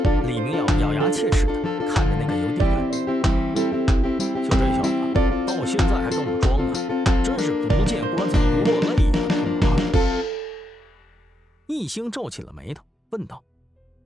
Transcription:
<<
  \new Staff \with { instrumentName = "Nylon-string guitar" } { \time 4/4 \key d \minor \tempo 4 = 94 d''8 c''8. r16 a'16 r2 r16 | d''8 c''8. r16 a'16 r2 r16 | d''8 c''8. r16 a'16 r2 r16 | d''8 c''8. r16 bes'16 r4. r16 a'8 |
r1 | }
  \new Staff \with { instrumentName = "Steel-string acoustic guitar" } { \time 4/4 \key d \minor <d f d' f' a'>16 <d' f' a'>8 <d' f' a'>16 <d f d' f' a'>8 <f d' f' a'>16 <d' f' a'>8 <d' f' a'>16 <f d' f' a'>16 <d' f' a'>16 <d f d' f' a'>8 <f d' f' a'>8 | <e g c' e' g'>16 <c' e' g'>8 <c' e' g'>16 <e g c' e' g'>8 <g c' e' g'>16 <c' e' g'>8 <c' e' g'>16 <g c' e' g'>16 <c' e' g'>16 <e g c' e' g'>8 <g c' e' g'>8 | <f c' f' a'>16 <c' f' a'>8 <c' f' a'>16 <f c' f' a'>8 <f c' f' a'>16 <c' f' a'>8 <c' f' a'>16 <f c' f' a'>16 <c' f' a'>16 <f c' f' a'>8 <f bes d' bes'>8 | <bes, d f bes d' bes'>16 <f bes d' bes'>8 <f bes d' bes'>16 <bes, d f bes d' bes'>8 <f bes d' bes'>16 <f bes d' bes'>8 <f bes d' bes'>16 <f bes d' bes'>16 <f bes d' bes'>16 <bes, d f bes d' bes'>16 <f bes d' bes'>16 <f c' f' a'>8 |
r1 | }
  \new DrumStaff \with { instrumentName = "Drums" } \drummode { \time 4/4 bd4 <hc bd>4 <hc bd>4 <hc bd>4 | bd8 tamb8 <hc bd>8 tamb8 <hc bd>8 tamb8 <hc bd>8 tamb8 | bd8 tamb8 <hc bd>8 tamb8 <hc bd>8 tamb8 <hc bd>8 tamb8 | <bd sn>16 sn8 sn16 <bd sn>8 sn16 sn16 bd16 sn16 sn8 <bd sn>16 sn16 <cymc bd>8 |
r4 r4 r4 r4 | }
>>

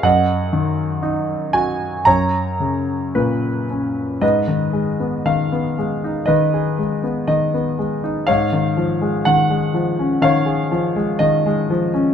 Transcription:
<<
  \new Staff \with { instrumentName = "Grand piano" } { \time 4/4 \key fis \mixolydian \tempo 4 = 60 << { fis''4 r8 gis''8 ais''4 b'4 | \key gis \dorian dis''4 eis''4 dis''4 dis''4 | eis''4 fis''4 eis''4 dis''4 | } \\ { dis''2 cis''2 | b'2 b'2 | cis''2 cis''2 | } >> }
  \new Staff \with { instrumentName = "Grand piano" } { \clef bass \time 4/4 \key fis \mixolydian fis,8 dis8 dis'8 fis'8 fis,8 cis8 ais,8 cis'8 | \key gis \dorian gis,16 dis16 gis16 b16 dis16 b16 gis16 dis'16 dis16 gis'16 gis16 b16 dis16 b16 gis16 dis'16 | gis,16 dis16 eis16 gis16 dis16 gis16 eis16 cis'16 dis16 gis'16 eis16 gis16 dis16 gis16 eis16 cis'16 | }
>>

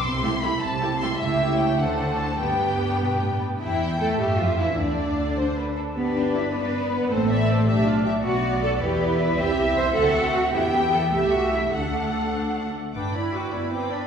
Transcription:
<<
  \new Staff \with { instrumentName = "Violin section" } { \time 6/8 \key g \major \tempo 4. = 103 c'''4 b''8 a''4 c'''8 | e''4 g''8 fis''4 a''8 | g''2~ g''8 r8 | \key f \lydian e'4 a'8 g'8 f'8 e'8 |
d'2~ d'8 r8 | d''4. d''4. | c''8 e''8 d''8 d''4. | \key g \major d''2. |
e''4. e''4. | e''4. e''4. | fis''2~ fis''8 r8 | d'''8 b''8 d'''8 b''8 d'''8 b''8 | }
  \new Staff \with { instrumentName = "Violin section" } { \time 6/8 \key g \major << { r8 e''8 e''8 r8 e''8 e''8 | e''8. cis''8. c''4. | b'2~ b'8 r8 | \key f \lydian g''4. e''4. |
d''4. c''8 b'8 a'8 | b'2. | c''8 d''8 c''8 e''8 d''8 e''8 | \key g \major d''4. b'4. |
e''4. fis''4. | g''4. e''4. | fis''2~ fis''16 r8. | <b' g''>8 <d'' b''>8 <b' g''>8 <d'' b''>8 <b' g''>8 <d'' b''>8 | } \\ { r8 g'8 g'8 r8 g'8 g'8 | g'4. a'4. | g'2~ g'8 r8 | r2. |
r2. | r2. | r2. | r2. |
r2. | r2. | r2. | r2. | } >> }
  \new Staff \with { instrumentName = "Cello section" } { \time 6/8 \key g \major c4. c4. | cis4. d4. | g,4. b,8 a,8 g,8 | \key f \lydian e'4 a'8 g'8 f'8 e'8 |
d'2~ d'8 r8 | b8 d'8 e'8 d'4 b8 | a2~ a8 r8 | \key g \major fis'4 a'8 g'4 e'8 |
g'4 c''8 a'4 fis'8 | e'8 g'8 a'8 g'8 fis'8 e'8 | d'2~ d'8 r8 | r4. b4. | }
  \new Staff \with { instrumentName = "Viola section" } { \time 6/8 \key g \major << { r8 e'8 e'8 r8 e'8 e'8 | e'4. d'4. | d'2~ d'8 r8 | \key f \lydian e4 a8 g8 f8 e8 |
d2~ d8 r8 | g'4. b'4. | a'4. g'8 f'8 g'8 | \key g \major fis'4. e'4. |
e'4. fis'4. | g'2. | a'2~ a'8 r8 | d'8 e'8 fis'8 e'8 c'8 d'8 | } \\ { r8 a8 a8 r8 a8 a8 | a4. a4. | b2~ b8 r8 | r2. |
r2. | d'4. b4. | c'4. d'4. | b4. b4. |
c'4. c'4. | b4. a4. | a2~ a8 r8 | r2. | } >> }
  \new Staff \with { instrumentName = "Double bass section" } { \clef bass \time 6/8 \key g \major c,4. c,4. | cis,4. d,4. | g,,2~ g,,8 r8 | \key f \lydian e,4 a,8 g,8 f,8 e,8 |
d,2~ d,8 r8 | g,,2. | a,,4. b,,4. | \key g \major b,,4. e,4. |
c,4. d,4. | e,4. c,4. | d,2~ d,8 r8 | g,,4. g,,4. | }
>>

